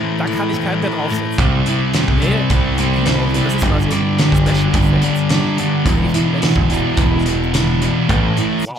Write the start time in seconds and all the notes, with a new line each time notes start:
Already playing: A2 C4 E4
0.00 E3 A3
0.26 A2 E3 A3 E4
0.54 A2 E3 A3 C4
0.82 A2 E3 A3 E4
1.10 A2 E3 A3
1.38 C2 C3 G3 C4, kick, closed hi-hat
1.66 C3 G3 C4 E4, closed hi-hat
1.94 C3 G3 C4, snare, closed hi-hat
2.08 C2, kick
2.22 C3 G3 C4, closed hi-hat
2.50 C2 C3 G3 C4 E4, kick, closed hi-hat
2.78 C3 G3 C4, closed hi-hat
3.06 C3 G3 C4 E4, snare, closed hi-hat
3.34 C3 G3 C4, closed hi-hat
3.62 G1 G2 D3 G3, kick, closed hi-hat
3.90 G2 D3 G3 G4, closed hi-hat
4.18 G2 D3 G3 D4, snare, closed hi-hat
4.32 G1, kick
4.46 G2 D3 G3 B3, closed hi-hat
4.74 G1 G2 D3 G3 G4, kick, closed hi-hat
5.02 G2 D3 G3 D4, closed hi-hat
5.29 G2 D3 G3 G4, snare, closed hi-hat
5.58 G2 D3 G3 B3, closed hi-hat
5.86 E1 E2 B2 E3, kick, closed hi-hat
6.14 E2 B2 E3 E4, closed hi-hat
6.42 E2 B2 E3 B3, snare, closed hi-hat
6.56 E1, kick
6.69 E2 B2 E3 G3, closed hi-hat
6.97 E1 E2 B2 E3 E4, kick, closed hi-hat
7.26 E2 B2 E3 B3, closed hi-hat
7.54 E2 B2 E3 E4, snare, closed hi-hat
7.81 E2 B2 E3 G3, closed hi-hat
8.08 A1 A2 E3 A3, kick, closed hi-hat
8.37 A2 E3 A3 E4, closed hi-hat